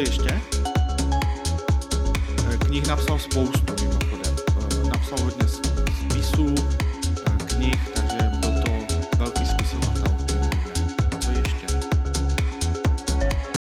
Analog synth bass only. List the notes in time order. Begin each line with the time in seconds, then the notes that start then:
0.06 B1
0.19 B1
0.52 C#2
0.89 C#2
0.99 C#2
1.45 E2
1.92 C#2
2.05 G#1
2.28 C#2
2.51 B1
2.75 C#2
2.85 C#2
3.31 E2
3.54 E2
3.78 B1
3.91 B1
4.24 C#2
4.61 C#2
4.71 C#2
5.17 E2
5.64 C#2
5.77 G#1
6.00 C#2
6.24 B1
6.47 C#2
6.57 C#2
7.03 E2
7.27 E2
7.50 B1
7.63 B1
7.96 C#2
8.33 C#2
8.43 C#2
8.89 E2
9.36 C#2
9.49 G#1
9.72 C#2
9.96 B1
10.19 C#2
10.29 C#2
10.75 E2
10.99 E2
11.22 B1
11.35 B1
11.68 C#2
12.05 C#2
12.15 C#2
12.61 E2
13.08 C#2
13.21 G#1